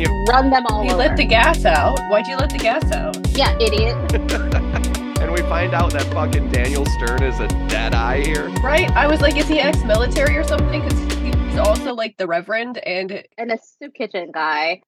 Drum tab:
HH |x-x---x-x----xx-|x-x----x---x-xox|x-x---x-x----xx-|x-x----x---x-xox|
CP |--------x-------|--------x-------|--------x-------|--------x-------|
SD |------r-o-------|--------or-----o|--------o-------|--------or------|
BD |o-----o---------|------o---o---o-|o--o--o---o-----|o-----o----o-o--|

HH |x-x---x-x----xx-|x-x----x---x-x-x|x-x---x-x----xx-|
CP |--------x-------|--------x-------|--------x-------|
SD |--------o-------|-----r--or-----o|--------o-------|
BD |o--o--o---o-----|o--o--o----o-o--|o--o--o---o-----|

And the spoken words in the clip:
you Run them all you over. let the gas out. Why'd you let the gas out? yeah, idiot. and we find out that fucking Daniel Stern is a dead eye here. Right? I was like, is he ex-military or something? Because he's also like the Reverend, and And a soup kitchen guy.